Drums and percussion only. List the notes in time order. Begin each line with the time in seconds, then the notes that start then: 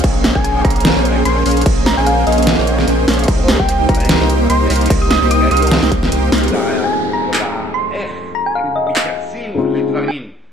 0.04 kick, closed hi-hat, crash
0.24 snare, closed hi-hat
0.35 kick
0.45 closed hi-hat
0.65 kick, closed hi-hat
0.70 closed hi-hat
0.76 closed hi-hat
0.80 closed hi-hat
0.85 snare, closed hi-hat
1.05 closed hi-hat
1.25 closed hi-hat
1.46 open hi-hat
1.51 closed hi-hat
1.57 closed hi-hat
1.61 closed hi-hat
1.66 kick, closed hi-hat, crash
1.86 snare, closed hi-hat
2.06 closed hi-hat
2.27 closed hi-hat
2.32 closed hi-hat
2.38 closed hi-hat
2.43 closed hi-hat
2.47 snare, closed hi-hat
2.67 closed hi-hat
2.79 snare
2.88 closed hi-hat
3.08 snare, open hi-hat
3.13 closed hi-hat
3.19 closed hi-hat
3.24 closed hi-hat
3.28 kick, closed hi-hat, crash
3.48 snare, closed hi-hat
3.60 kick
3.69 closed hi-hat
3.89 kick, closed hi-hat
3.95 closed hi-hat
4.00 closed hi-hat
4.05 closed hi-hat
4.09 snare, closed hi-hat
4.30 closed hi-hat
4.50 closed hi-hat
4.70 open hi-hat
4.76 closed hi-hat
4.81 closed hi-hat
4.86 closed hi-hat
4.90 kick, closed hi-hat, crash
5.11 snare, closed hi-hat
5.31 closed hi-hat
5.51 closed hi-hat
5.57 closed hi-hat
5.62 closed hi-hat
5.67 closed hi-hat
5.72 snare, closed hi-hat
5.83 snare
5.92 kick, closed hi-hat
6.03 snare
6.12 closed hi-hat
6.32 snare, open hi-hat
6.38 closed hi-hat
6.43 closed hi-hat
6.48 closed hi-hat
7.34 clap
8.96 clap